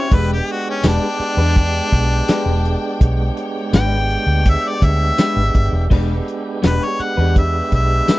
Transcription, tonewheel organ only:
0.11 G#3 B3 D4 G4
5.89 G#3 B3 D4
5.94 G4

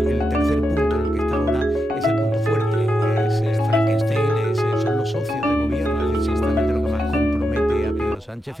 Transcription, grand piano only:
0.06 C#5
0.20 F#5
0.34 D5
0.63 C#5
0.77 G#4
0.91 A4
1.19 G#4
1.33 C#5
1.48 E5
1.75 C#5
1.90 F#5
2.04 E5
2.32 C#5
2.46 G#4
2.60 A4
2.88 G#4
3.03 C#5
3.17 F#5
3.46 C#5
3.59 G#5
3.73 E5
4.01 C#5
4.16 G#4
4.30 A4
4.58 G#4
4.73 C#5
4.87 F#5
5.14 C#5
5.30 G#5
5.44 D5
5.72 C#5
5.86 G#4
6.01 A4
6.28 G#4
6.43 C#5
6.57 E5
6.86 C#5
6.99 F#5
7.14 D5
7.42 C#5
7.56 G#4
7.71 A4
8.00 G#4

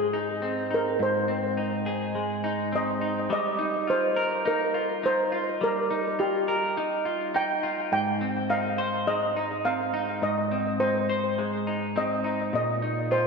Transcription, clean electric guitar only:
Already playing: G#2 G#3 C4 D#4 G#4
0.13 D#4
0.42 C4
0.71 D#4
0.99 G#2
1.28 C4
1.57 D#4
1.86 G#4
2.15 G#3
2.44 D#4
2.72 C4
3.01 D#4
3.30 G3
3.59 D#4
3.87 F4
4.16 A#4
4.45 D#4
4.74 F4
5.03 D#4
5.32 F4
5.61 G3
5.91 D#4
6.19 F4
6.48 A#4
6.77 D#4
7.05 F4
7.34 D#4
7.63 F4
7.92 G#2
8.21 C4
8.50 D#4
8.78 C5
9.07 G#3
9.36 D#4
9.65 C4
9.94 D#4
10.22 G#2
10.51 C4
10.80 D#4
11.09 C5
11.39 G#3
11.67 D#4
11.96 C4
12.24 D#4
12.53 A#2
12.82 D#4
13.11 F4

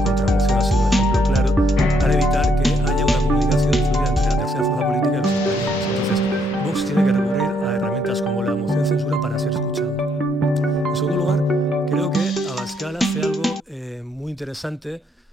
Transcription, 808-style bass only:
Already playing: G1
0.28 G1
0.71 G1
1.14 G1
1.36 G1
1.57 G1
1.79 D1
2.00 D1
2.43 D1
3.08 C1
3.73 D1
4.16 D1

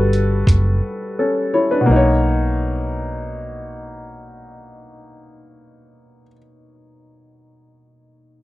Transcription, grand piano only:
Already playing: G3 F#4 A4 B4
1.19 C#4 A4
1.54 E4 C#5
1.71 D4 B4
1.81 B2
1.86 A#3
1.91 D#4
1.96 C#5

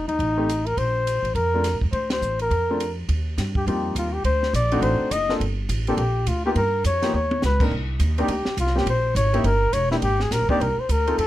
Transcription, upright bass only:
0.08 D#2
0.19 A1
0.77 A#1
1.22 A1
1.35 F2
1.74 A2
1.83 F2
1.93 D2
2.22 A1
2.51 F2
3.09 D#2
3.38 G2
3.67 F2
3.95 D#2
4.24 D2
4.53 A#1
4.82 A1
5.00 muted upright bass stroke
5.11 F#1
5.40 G1
5.69 A1
5.97 A#1
6.26 D2
6.55 G2
6.85 F2
7.14 D#2
7.43 C#2
7.71 C2
8.00 D#2
8.28 D2
8.46 muted upright bass stroke
8.57 C2
8.86 A#1
9.15 G#1
9.44 G1
9.73 E1
10.02 G#1
10.31 A#1
10.41 G#1
10.50 G1
10.60 C2
10.77 muted upright bass stroke
10.89 D2
11.18 F2

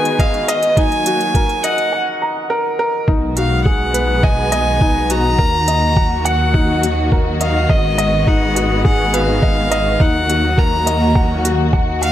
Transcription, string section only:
Already playing: D#3 G#3 B3 F#4
0.77 F#3 A#3
3.08 D#3 G#3 B3 F#4
5.39 F#3 A#3
7.69 G#3 B3
10.00 F#3 A#3 F#4

